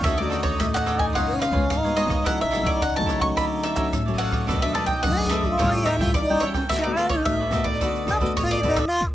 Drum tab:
HH |x-xxx-xxxxx-xxxx|x-xxx-x-xxxxxxx-|x-xxx-xxxxx-xxxx|x-xxx-x-xxxxxxx-|
SD |r-r-r-r-r-r-r--r|r-r-r-r-r-r-r--r|r-r-r-r-r-r-r--r|r-r-r-r-r-r-r--r|
BD |o--oo--oo--oo--o|o--oo--oo--oo--o|o--oo--oo--oo--o|o--oo--oo--oo--o|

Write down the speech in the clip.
daymooy anigoo ku jecel naftaydana